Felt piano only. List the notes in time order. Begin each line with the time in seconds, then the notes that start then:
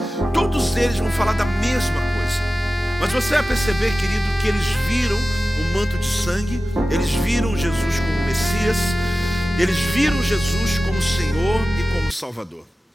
Already playing: F3 A#3 C#4 A#4
0.19 F3 G#3
0.23 C4 G4
6.76 F3 A#3
6.80 C#4 A#4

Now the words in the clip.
Todos eles vão falar da mesma coisa. Mas você vai perceber, querido, que eles viram o manto de sangue, eles viram Jesus como Messias, eles viram Jesus como Senhor e como Salvador.